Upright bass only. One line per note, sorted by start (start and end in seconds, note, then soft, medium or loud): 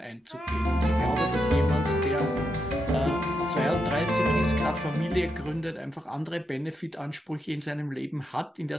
0.47 0.95 D2 medium
0.98 1.47 B1 medium
1.50 1.81 E2 medium
2.36 2.68 A1 medium
2.70 2.87 C#2 medium
2.87 3.18 D2 medium
3.73 4.21 A1 loud
4.25 4.56 D2 medium
5.11 5.43 D2 medium
5.46 5.62 C2 medium
5.63 5.93 D2 medium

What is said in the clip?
einzugehen. Und ich glaube, dass jemand, der äh, 32 ist, gerade Familie gründet, einfach andere Benefit-Ansprüche in seinem Leben hat, in der